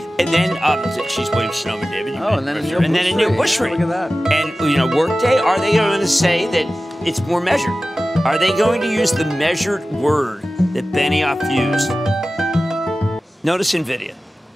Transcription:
Already playing: steel-string acoustic guitar B3 E4 G#4
0.19 steel-string acoustic guitar C#4
0.26 steel-string acoustic guitar E4
0.34 steel-string acoustic guitar E3, mandolin E5
0.51 mandolin C#5
0.68 steel-string acoustic guitar G#4, mandolin E5
0.83 steel-string acoustic guitar B3, mandolin E5
0.99 mandolin C#5
1.16 steel-string acoustic guitar G#4, mandolin E5
1.33 steel-string acoustic guitar B2, mandolin E5
1.49 mandolin C#5
1.66 steel-string acoustic guitar G#4, mandolin E5
1.82 steel-string acoustic guitar B3, mandolin G#4
2.14 steel-string acoustic guitar E4
2.30 steel-string acoustic guitar A2
2.63 steel-string acoustic guitar E4
2.78 steel-string acoustic guitar E3
3.11 steel-string acoustic guitar A4
3.28 steel-string acoustic guitar A2
3.61 steel-string acoustic guitar E4
3.77 steel-string acoustic guitar E3
4.10 steel-string acoustic guitar C#4
4.25 steel-string acoustic guitar A2, mandolin E5
4.43 mandolin C#5
4.59 steel-string acoustic guitar E4, mandolin E5
4.76 steel-string acoustic guitar E3, mandolin E5
4.92 mandolin C#5
5.07 steel-string acoustic guitar A4, mandolin E5
5.24 steel-string acoustic guitar A2, mandolin E5
5.43 mandolin C#5
5.57 steel-string acoustic guitar E4, mandolin E5
5.72 steel-string acoustic guitar E3, mandolin A4
6.03 steel-string acoustic guitar C#4
6.20 steel-string acoustic guitar E3 B3 E4 G#4
6.53 steel-string acoustic guitar G#4
6.69 steel-string acoustic guitar B3
7.01 steel-string acoustic guitar G#4
7.17 steel-string acoustic guitar B2
7.51 steel-string acoustic guitar G#4, mandolin B5
7.67 steel-string acoustic guitar B3
7.82 mandolin G5
7.97 steel-string acoustic guitar E4, mandolin E5
8.15 steel-string acoustic guitar E3, mandolin D5
8.32 mandolin E5
8.48 steel-string acoustic guitar G#4, mandolin D5
8.65 steel-string acoustic guitar B3, mandolin B4
8.81 mandolin G4
8.96 steel-string acoustic guitar E4, mandolin B4
9.12 steel-string acoustic guitar B2
9.16 mandolin G4
9.30 mandolin G#4
9.45 steel-string acoustic guitar E4
9.60 steel-string acoustic guitar B3
9.94 steel-string acoustic guitar E4
10.08 steel-string acoustic guitar B2
10.43 steel-string acoustic guitar D#4
10.59 steel-string acoustic guitar F#3
10.93 steel-string acoustic guitar F#4
11.08 steel-string acoustic guitar F#2
11.40 steel-string acoustic guitar D#4, mandolin G5
11.57 steel-string acoustic guitar C#3, mandolin D5
11.73 mandolin G5
11.88 steel-string acoustic guitar B2, mandolin D5
12.06 steel-string acoustic guitar A2, mandolin G5
12.23 mandolin E5
12.38 steel-string acoustic guitar E4, mandolin G5
12.53 steel-string acoustic guitar E3, mandolin E5
12.70 mandolin E5
12.87 steel-string acoustic guitar A4
13.01 steel-string acoustic guitar A2

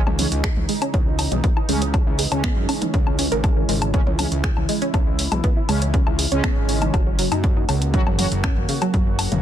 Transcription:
Already playing: analog synth pad C#3 E3 D#4
0.07 analog synth bass C#2, synth arpeggio sound C#4, mid tom, low woodblock
0.19 analog polysynth C#3 G#3 C#4, synth arpeggio sound C#4, open hi-hat, mid tom
0.32 analog synth bass C#2, closed hi-hat
0.44 synth arpeggio sound G#4, finger snap, kick, closed hi-hat, low woodblock
0.57 analog synth bass C#2, mid tom
0.69 synth arpeggio sound G#3, open hi-hat
0.82 synth arpeggio sound C#4, closed hi-hat, low woodblock
0.94 analog synth bass C#2, synth arpeggio sound C#4, kick, closed hi-hat
1.19 open hi-hat, low woodblock
1.32 analog synth bass B1, synth arpeggio sound G#3, closed hi-hat, mid tom
1.44 synth arpeggio sound B3, kick, closed hi-hat
1.57 synth arpeggio sound E4, low woodblock
1.69 analog synth bass C#2, analog polysynth C#3 G#3 C#4, synth arpeggio sound G#3, open hi-hat
1.82 synth arpeggio sound C#5, closed hi-hat
1.94 synth arpeggio sound C#4, kick, closed hi-hat, low woodblock
2.07 analog synth bass C#2, synth arpeggio sound E4
2.19 synth arpeggio sound G#4, open hi-hat
2.32 analog synth bass C#2, analog polysynth C#3 G#3 C#4, synth arpeggio sound C#5, closed hi-hat, low woodblock
2.44 synth arpeggio sound B3, finger snap, kick, closed hi-hat
2.57 analog synth bass F#2
2.69 synth arpeggio sound C#4, open hi-hat, low woodblock
2.82 synth arpeggio sound D#4, closed hi-hat, mid tom
2.94 analog synth bass C#2, synth arpeggio sound C#4, analog synth pad E4, kick, closed hi-hat
3.07 synth arpeggio sound C#4, low woodblock
3.19 synth arpeggio sound C#4, open hi-hat
3.32 analog synth bass G#1, synth arpeggio sound A#4, closed hi-hat
3.44 kick, closed hi-hat, low woodblock
3.57 synth arpeggio sound A#4
3.69 analog synth bass G#1, synth arpeggio sound G#3, open hi-hat
3.82 closed hi-hat, low woodblock
3.94 analog polysynth C#3 G#3 C#4, synth arpeggio sound C#4, kick, closed hi-hat
4.07 analog synth bass C#2, synth arpeggio sound C#4, mid tom
4.19 analog polysynth C#3 G#3 C#4, synth arpeggio sound C#4, open hi-hat, mid tom, low woodblock
4.32 analog synth bass C#2, closed hi-hat
4.44 synth arpeggio sound G#4, finger snap, kick, closed hi-hat
4.57 analog synth bass C#2, mid tom, low woodblock
4.69 synth arpeggio sound G#3, open hi-hat
4.82 synth arpeggio sound C#4, closed hi-hat
4.94 analog synth bass C#2, synth arpeggio sound C#4, kick, closed hi-hat, low woodblock
5.19 open hi-hat
5.32 analog synth bass B1, synth arpeggio sound G#3, closed hi-hat, mid tom, low woodblock
5.44 synth arpeggio sound B3, kick, closed hi-hat
5.57 synth arpeggio sound E4
5.69 analog synth bass C#2, analog polysynth C#3 G#3 C#4, synth arpeggio sound G#3, open hi-hat, low woodblock
5.82 synth arpeggio sound C#5, closed hi-hat
5.94 synth arpeggio sound C#4, kick, closed hi-hat
6.07 analog synth bass C#2, synth arpeggio sound E4, low woodblock
6.19 synth arpeggio sound G#4, open hi-hat
6.32 analog synth bass C#2, analog polysynth C#3 G#3 C#4, synth arpeggio sound C#5, closed hi-hat
6.44 synth arpeggio sound B3, finger snap, kick, closed hi-hat, low woodblock
6.57 analog synth bass G#1
6.69 synth arpeggio sound C#4, open hi-hat
6.82 synth arpeggio sound D#4, closed hi-hat, mid tom, low woodblock
6.94 analog synth bass F#1, analog synth pad C#3 A#3 F#4, synth arpeggio sound F#3, kick, closed hi-hat, low woodblock
7.07 synth arpeggio sound F#3
7.19 synth arpeggio sound F#3, open hi-hat
7.32 analog synth bass F#2, synth arpeggio sound D#4, closed hi-hat, low woodblock
7.44 kick, closed hi-hat
7.57 synth arpeggio sound D#4
7.69 analog synth bass C#2, synth arpeggio sound C#3, open hi-hat, low woodblock
7.82 closed hi-hat
7.94 analog polysynth F#3 C#4 F#4, synth arpeggio sound F#3, kick, closed hi-hat
8.07 analog synth bass F#1, synth arpeggio sound F#3, mid tom, low woodblock
8.19 analog polysynth F#3 C#4 F#4, synth arpeggio sound F#3, open hi-hat, mid tom
8.32 analog synth bass F#1, closed hi-hat
8.44 synth arpeggio sound C#4, finger snap, kick, closed hi-hat, low woodblock
8.57 analog synth bass F#1, mid tom
8.69 synth arpeggio sound C#3, open hi-hat
8.82 synth arpeggio sound F#3, closed hi-hat, low woodblock
8.94 analog synth bass F#1, synth arpeggio sound F#3, kick, closed hi-hat
9.19 open hi-hat, low woodblock
9.32 analog synth bass E1, synth arpeggio sound C#3, closed hi-hat, mid tom

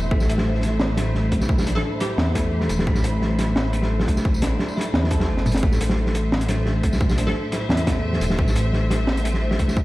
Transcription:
Already playing: string section A2 A3 C5 E5, synth texture E4 E5
0.11 detuned saw bass A1, clean electric guitar A3, synth texture B5, kick
0.20 snare, tambourine
0.29 closed hi-hat
0.38 snare
0.55 snare
0.60 snare, closed hi-hat
0.66 snare
0.80 detuned saw bass A1, snare
0.97 clean electric guitar A3, snare, closed hi-hat
1.15 detuned saw bass A1, snare
1.32 detuned saw bass C2, kick, closed hi-hat
1.41 snare, tambourine
1.49 kick
1.58 snare, tambourine
1.66 detuned saw bass A1, clean electric guitar D4, closed hi-hat
1.75 synth pluck A4, snare
2.00 clean electric guitar E4, synth pluck G4, snare, closed hi-hat
2.18 detuned saw bass E2, snare
2.35 clean electric guitar A3, kick, snare, closed hi-hat
2.61 snare
2.69 detuned saw bass E1, closed hi-hat, tambourine
2.79 snare
2.87 detuned saw bass A1, clean electric guitar A3, kick
2.95 snare, tambourine
3.04 closed hi-hat
3.22 snare
3.39 snare, closed hi-hat
3.56 detuned saw bass A1, snare
3.73 clean electric guitar A3, closed hi-hat
3.82 snare
3.90 detuned saw bass A1
4.00 snare
4.08 detuned saw bass C2, kick, closed hi-hat
4.17 snare, tambourine
4.25 kick
4.34 tambourine
4.42 detuned saw bass A1, clean electric guitar D4, snare, closed hi-hat
4.59 snare
4.68 tambourine
4.77 clean electric guitar E4, snare
4.81 closed hi-hat
4.94 detuned saw bass E2, snare
5.04 snare
5.11 clean electric guitar A4, kick, closed hi-hat
5.20 snare
5.28 detuned saw bass G1, clean electric guitar A3
5.37 snare
5.46 clean electric guitar A3, closed hi-hat, mid tom, tambourine
5.52 snare, closed hi-hat
5.57 closed hi-hat
5.63 detuned saw bass A1, string section A2, clean electric guitar A3, kick
5.72 string section C5, snare, tambourine
5.78 string section A3, closed hi-hat
5.89 snare
6.04 string section E5, snare
6.15 closed hi-hat
6.32 detuned saw bass A1, snare
6.36 snare
6.38 snare, closed hi-hat
6.49 clean electric guitar A3, snare, closed hi-hat
6.66 detuned saw bass A1, snare
6.83 detuned saw bass C2, kick, closed hi-hat
6.93 snare, tambourine
7.01 kick
7.09 snare, tambourine
7.18 detuned saw bass A1, clean electric guitar D4, closed hi-hat
7.27 synth pluck A4, snare
7.52 clean electric guitar E4, snare, closed hi-hat
7.69 detuned saw bass E2, snare
7.77 closed hi-hat
7.87 clean electric guitar A3, kick, snare, closed hi-hat
8.13 snare
8.21 detuned saw bass E1, closed hi-hat, tambourine
8.30 snare
8.39 detuned saw bass A1, clean electric guitar A3, kick
8.48 snare, tambourine
8.56 closed hi-hat
8.73 snare
8.90 snare, closed hi-hat
9.07 detuned saw bass A1, snare
9.17 closed hi-hat
9.25 clean electric guitar A3, closed hi-hat
9.34 snare
9.42 detuned saw bass A1
9.51 snare
9.59 detuned saw bass C2, kick, closed hi-hat
9.68 snare, tambourine
9.77 kick

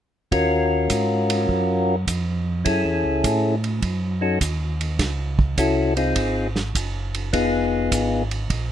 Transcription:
0.31 tonewheel organ D#2 C#4 F4 F#4 A#4, kick, ride
0.90 tonewheel organ G#2, kick, hi-hat pedal, ride
1.30 ride
1.49 tonewheel organ F#2, kick
2.07 tonewheel organ F2, kick, hi-hat pedal, ride
2.65 tonewheel organ F#2 C#4 E4 G#4 A4, kick, ride
2.85 tonewheel organ E2
3.04 tonewheel organ C#2
3.24 tonewheel organ A2, kick, hi-hat pedal, ride
3.64 ride
3.82 tonewheel organ F#2, kick, ride
4.21 tonewheel organ C#4 D#4 F#4 A4
4.41 tonewheel organ D#2, kick, hi-hat pedal, ride
4.81 ride
4.99 tonewheel organ C#2, kick, snare, ride
5.39 kick
5.57 tonewheel organ C2 C#4 E4 F#4 A4, kick, hi-hat pedal, ride
5.96 tonewheel organ C4 D#4 F4 G#4, ride
6.16 tonewheel organ G#1, kick, ride
6.56 snare
6.75 tonewheel organ F#1, kick, hi-hat pedal, ride
7.15 ride
7.33 tonewheel organ F1 B3 D#4 F4 G#4, kick, ride
7.91 tonewheel organ G#1, kick, hi-hat pedal, ride
8.31 ride
8.50 tonewheel organ A#1, kick, ride

